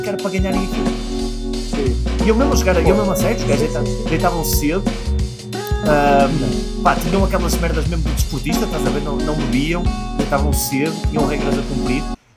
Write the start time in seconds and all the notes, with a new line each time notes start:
Already playing: A#3 C#4 F#4
0.05 closed hi-hat
0.19 open hi-hat, triangle
0.38 kick
0.50 D#1 A#3 C#4, triangle
0.54 F#4, open hi-hat
0.72 snare
0.86 snare, open hi-hat, shaker
1.19 D#1, open hi-hat
1.53 open hi-hat
1.73 snare
1.86 A#1, kick, open hi-hat
2.06 snare
2.19 A#4, snare, open hi-hat, shaker
2.37 A#3 C#4 F#4, snare
2.52 C#2, kick, open hi-hat
2.72 snare
2.85 D#1 C#5, kick, open hi-hat, triangle
3.05 closed hi-hat
3.16 D#1 A#2 G#3, snare, open hi-hat, triangle
3.24 F#4
3.39 snare
3.49 C#5, snare, open hi-hat
3.53 B4, shaker
3.86 D#1, open hi-hat
4.06 snare
4.20 A#4, open hi-hat, triangle
4.53 D#1, kick, open hi-hat
4.86 snare, open hi-hat, shaker
5.05 C#2, closed hi-hat
5.19 kick, open hi-hat
5.39 closed hi-hat
5.53 G#4, open hi-hat, triangle
5.71 kick
5.83 D#1 G#3 A#3, open hi-hat, triangle
5.90 F#4
6.06 snare
6.20 snare, open hi-hat, shaker
6.52 D#1, open hi-hat
6.86 snare, open hi-hat
6.96 snare, open hi-hat
7.05 snare, open hi-hat
7.13 snare, open hi-hat
7.19 G#1, kick, open hi-hat
7.39 A#1, snare
7.52 snare, open hi-hat, shaker
7.72 snare
7.85 A#1, kick, open hi-hat
8.05 snare
8.19 D#1 G#3 G#4, kick, open hi-hat, triangle
8.38 closed hi-hat
8.49 D#1 A#3 C#4, snare, open hi-hat, triangle
8.57 F#4
8.71 snare
8.85 snare, open hi-hat, shaker
9.19 D#1 D#4, open hi-hat
9.38 snare
9.53 open hi-hat, triangle
9.85 D#1 F#4, kick, open hi-hat
10.19 snare, open hi-hat, shaker
10.38 C#2, closed hi-hat
10.52 C#4, kick, open hi-hat
10.72 closed hi-hat
10.86 open hi-hat, triangle
11.04 kick
11.16 D#1 A#3 C#4 D#4, open hi-hat, triangle
11.23 F#4
11.39 snare
11.51 snare, open hi-hat, shaker
11.86 D#1 F#4, open hi-hat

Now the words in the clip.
que era para ganharem aquilo. Sim. E eu mesmo a jogar, eu Porra. mesmo a sério, os gajos deita- deitavam cedo. Não. pá, tinham aquelas merdas mesmo do desportista, estás a ver? Não, não bebiam, deitavam cedo, tinham regras a cumprir